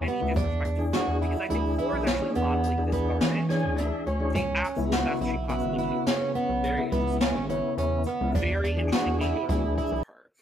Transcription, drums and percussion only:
0.07 closed hi-hat
0.36 kick, closed hi-hat
0.65 closed hi-hat
0.93 snare, closed hi-hat
1.22 closed hi-hat
1.50 closed hi-hat
1.78 closed hi-hat
2.06 snare, closed hi-hat
2.35 closed hi-hat
2.63 closed hi-hat
2.92 kick, closed hi-hat
3.21 snare, closed hi-hat
3.50 snare, closed hi-hat
3.78 closed hi-hat
4.07 closed hi-hat
4.35 kick, closed hi-hat
4.64 closed hi-hat
4.92 snare, closed hi-hat
5.21 closed hi-hat
5.49 closed hi-hat
5.78 closed hi-hat
6.07 snare, closed hi-hat
6.35 closed hi-hat
6.64 closed hi-hat
6.92 kick, closed hi-hat
7.21 snare, closed hi-hat
7.50 closed hi-hat
7.78 closed hi-hat
8.07 closed hi-hat
8.35 kick, closed hi-hat
8.64 closed hi-hat
8.92 snare, closed hi-hat
9.21 snare, closed hi-hat
9.49 kick, closed hi-hat
9.78 kick, closed hi-hat

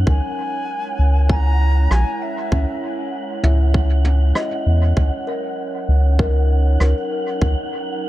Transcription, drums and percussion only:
0.07 kick
1.29 kick
1.91 cross-stick
2.52 kick
3.44 mid tom
3.74 kick
4.05 mid tom
4.35 cross-stick
4.97 kick
6.19 kick
6.80 cross-stick
7.42 kick

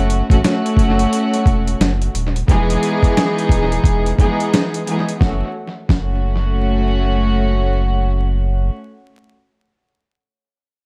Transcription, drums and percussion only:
0.10 closed hi-hat
0.30 kick, closed hi-hat
0.44 snare, closed hi-hat
0.66 closed hi-hat
0.77 kick, closed hi-hat
0.99 closed hi-hat
1.13 closed hi-hat
1.34 closed hi-hat
1.46 kick, closed hi-hat
1.68 closed hi-hat
1.81 snare, closed hi-hat
2.02 closed hi-hat
2.15 closed hi-hat
2.36 closed hi-hat
2.48 kick, closed hi-hat
2.70 closed hi-hat
2.83 closed hi-hat
3.03 kick, closed hi-hat
3.17 snare, closed hi-hat
3.39 closed hi-hat
3.49 kick, closed hi-hat
3.72 closed hi-hat
3.84 kick, closed hi-hat
4.06 closed hi-hat
4.19 kick, closed hi-hat
4.40 closed hi-hat
4.54 snare, closed hi-hat
4.74 closed hi-hat
4.87 closed hi-hat
5.09 closed hi-hat
5.21 kick, snare
5.89 kick, snare

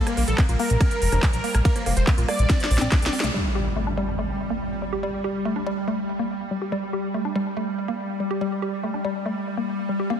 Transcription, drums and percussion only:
0.07 cross-stick, closed hi-hat
0.17 open hi-hat
0.28 closed hi-hat
0.38 kick, cross-stick, clap, closed hi-hat, ride
0.49 closed hi-hat
0.59 open hi-hat
0.70 closed hi-hat
0.81 kick, cross-stick, closed hi-hat, ride
0.91 closed hi-hat
1.02 open hi-hat
1.12 cross-stick, closed hi-hat
1.23 kick, clap, closed hi-hat, ride
1.33 closed hi-hat
1.44 open hi-hat
1.55 cross-stick, closed hi-hat
1.65 kick, closed hi-hat, ride
1.76 closed hi-hat
1.86 cross-stick, open hi-hat
1.97 closed hi-hat
2.07 kick, clap, closed hi-hat, ride
2.18 closed hi-hat
2.28 cross-stick, open hi-hat
2.39 closed hi-hat
2.50 kick, snare, closed hi-hat, ride
2.60 snare, closed hi-hat
2.71 open hi-hat
2.78 snare, closed hi-hat
2.92 kick, snare, clap, closed hi-hat, ride
3.02 snare, closed hi-hat
3.13 open hi-hat
3.20 snare, closed hi-hat
3.34 crash

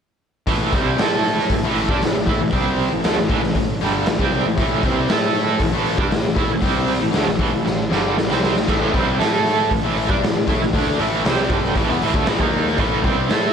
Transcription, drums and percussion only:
0.47 kick, open hi-hat
0.73 kick, open hi-hat
0.98 snare, open hi-hat
1.24 open hi-hat
1.39 snare
1.50 kick, open hi-hat
1.75 open hi-hat
1.89 kick
2.02 snare, open hi-hat
2.27 kick, open hi-hat
2.53 kick, open hi-hat
2.78 open hi-hat
3.04 snare, open hi-hat
3.29 kick, open hi-hat
3.43 snare
3.55 kick, open hi-hat
3.80 open hi-hat
4.06 snare, open hi-hat
4.19 kick
4.32 open hi-hat
4.58 kick, open hi-hat
4.83 kick, open hi-hat
5.09 snare, open hi-hat
5.35 open hi-hat
5.60 kick, open hi-hat
5.86 open hi-hat
5.98 kick
6.11 snare, open hi-hat
6.37 kick, open hi-hat
6.62 kick, open hi-hat
6.87 open hi-hat
7.13 snare, open hi-hat
7.39 kick, open hi-hat
7.66 snare
7.92 snare
8.17 snare
8.31 snare
8.44 snare
8.56 snare
8.68 kick, open hi-hat, crash
8.94 kick, open hi-hat
9.20 snare, open hi-hat
9.47 open hi-hat
9.71 kick, open hi-hat
9.98 open hi-hat
10.09 kick
10.23 snare, open hi-hat
10.48 kick, open hi-hat
10.62 snare
10.74 kick, open hi-hat
10.99 open hi-hat
11.25 snare, open hi-hat
11.50 kick, open hi-hat
11.64 snare
11.76 kick, open hi-hat
12.02 open hi-hat
12.14 kick
12.26 snare, open hi-hat
12.40 kick
12.53 open hi-hat
12.67 snare
12.78 kick, open hi-hat
13.04 kick, open hi-hat
13.30 snare, open hi-hat

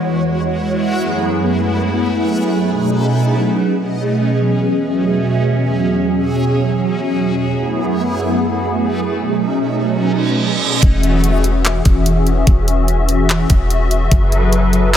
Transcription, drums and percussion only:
10.83 kick, closed hi-hat
11.03 closed hi-hat
11.24 closed hi-hat
11.44 closed hi-hat
11.65 clap, closed hi-hat
11.85 kick, closed hi-hat
12.06 closed hi-hat
12.27 closed hi-hat
12.47 kick, closed hi-hat
12.68 closed hi-hat
12.88 closed hi-hat
13.09 closed hi-hat
13.29 clap, closed hi-hat
13.50 kick, closed hi-hat
13.70 closed hi-hat
13.91 closed hi-hat
14.11 kick, closed hi-hat
14.32 closed hi-hat
14.53 closed hi-hat
14.73 closed hi-hat

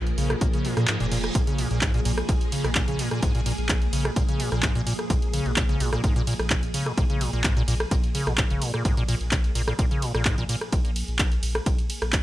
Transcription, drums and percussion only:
0.07 closed hi-hat
0.18 open hi-hat
0.30 cross-stick, closed hi-hat
0.41 kick, closed hi-hat
0.53 closed hi-hat
0.65 open hi-hat
0.77 cross-stick, closed hi-hat
0.88 clap, closed hi-hat
1.00 closed hi-hat
1.12 open hi-hat
1.24 cross-stick, closed hi-hat
1.35 kick, closed hi-hat, ride
1.47 closed hi-hat
1.58 open hi-hat, ride
1.71 closed hi-hat
1.81 kick, clap, closed hi-hat, ride
1.94 closed hi-hat
2.05 open hi-hat, ride
2.18 cross-stick, closed hi-hat
2.29 kick, closed hi-hat, ride
2.41 closed hi-hat
2.52 open hi-hat, ride
2.64 cross-stick, closed hi-hat
2.75 kick, clap, closed hi-hat, ride
2.88 closed hi-hat
2.99 open hi-hat, ride
3.11 cross-stick, closed hi-hat
3.23 kick, closed hi-hat, ride
3.35 closed hi-hat
3.46 open hi-hat, ride
3.58 closed hi-hat
3.69 kick, clap, closed hi-hat, ride
3.82 closed hi-hat
3.93 open hi-hat, ride
4.05 cross-stick, closed hi-hat
4.16 kick, closed hi-hat, ride
4.29 closed hi-hat
4.40 open hi-hat, ride
4.52 cross-stick, closed hi-hat
4.63 kick, clap, closed hi-hat, ride
4.75 closed hi-hat
4.87 open hi-hat, ride
4.99 cross-stick, closed hi-hat
5.10 kick, closed hi-hat, ride
5.22 closed hi-hat
5.33 open hi-hat, ride
5.46 closed hi-hat
5.56 kick, clap, closed hi-hat, ride
5.69 closed hi-hat
5.80 open hi-hat, ride
5.93 cross-stick, closed hi-hat
6.04 kick, closed hi-hat, ride
6.16 closed hi-hat
6.27 open hi-hat, ride
6.39 cross-stick, closed hi-hat
6.50 kick, clap, closed hi-hat, ride
6.63 closed hi-hat
6.74 open hi-hat, ride
6.86 cross-stick, closed hi-hat
6.98 kick, closed hi-hat, ride
7.10 closed hi-hat
7.21 open hi-hat, ride
7.33 closed hi-hat
7.44 kick, clap, closed hi-hat, ride
7.57 closed hi-hat
7.68 open hi-hat, ride
7.80 cross-stick, closed hi-hat
7.91 kick, closed hi-hat, ride
8.04 closed hi-hat
8.15 open hi-hat, ride
8.27 cross-stick, closed hi-hat
8.38 kick, clap, closed hi-hat, ride
8.50 closed hi-hat
8.62 open hi-hat, ride
8.74 cross-stick, closed hi-hat
8.85 kick, closed hi-hat, ride
8.97 closed hi-hat
9.09 open hi-hat, ride
9.21 closed hi-hat
9.31 kick, clap, closed hi-hat, ride
9.44 closed hi-hat
9.55 open hi-hat, ride
9.68 cross-stick, closed hi-hat
9.79 kick, closed hi-hat, ride
9.91 closed hi-hat
10.02 open hi-hat, ride
10.15 cross-stick, closed hi-hat
10.25 kick, clap, closed hi-hat, ride
10.38 closed hi-hat
10.49 open hi-hat, ride
10.61 cross-stick, closed hi-hat
10.72 kick, closed hi-hat, ride
10.85 closed hi-hat
10.96 open hi-hat, ride
11.08 closed hi-hat
11.19 kick, clap, closed hi-hat, ride
11.32 closed hi-hat
11.43 open hi-hat, ride
11.55 cross-stick, closed hi-hat
11.66 kick, closed hi-hat, ride
11.79 closed hi-hat
11.90 open hi-hat, ride
12.02 cross-stick, closed hi-hat
12.13 kick, clap, closed hi-hat, ride

